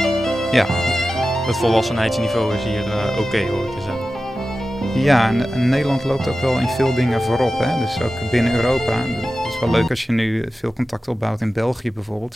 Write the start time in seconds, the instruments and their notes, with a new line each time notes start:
Already playing: grand piano C2 G2 E4
0.04 violin D5
0.24 grand piano C4, violin E5
0.68 grand piano F2, violin F5
1.09 violin G5
1.15 grand piano C3
1.23 violin A5
1.35 violin A#5
1.44 violin C6
1.53 violin A#5
1.60 grand piano F4, violin A5
1.68 violin G5
1.77 violin F5
1.85 violin D5
1.96 violin E5
2.04 grand piano C4, violin D5
2.50 grand piano C2, violin C5
2.96 grand piano C3
3.43 grand piano F4
3.67 violin A#4
3.89 grand piano C4, violin A4
4.15 violin G4
4.36 grand piano C2, violin A4
4.60 violin A#4
4.81 grand piano G2, violin C5
5.04 violin D5
5.27 grand piano G4, violin E5
5.73 grand piano C4
6.19 grand piano F2, violin F5
6.64 grand piano C3, violin A5
6.86 violin F5
7.07 grand piano A4, violin G5
7.53 grand piano C4
7.96 grand piano F2, violin F5
8.39 grand piano C3
8.80 grand piano A4
9.23 grand piano C4, violin A5
9.45 violin C6
9.66 grand piano E2, violin A#5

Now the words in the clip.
ja. Het volwassenheidsniveau is hier oké, hoor ik je zeggen. Ja, en, Nederland loopt ook wel in veel dingen voorop. Hè? Dus ook binnen Europa. Het is wel leuk als je nu veel contact opbouwt in België bijvoorbeeld.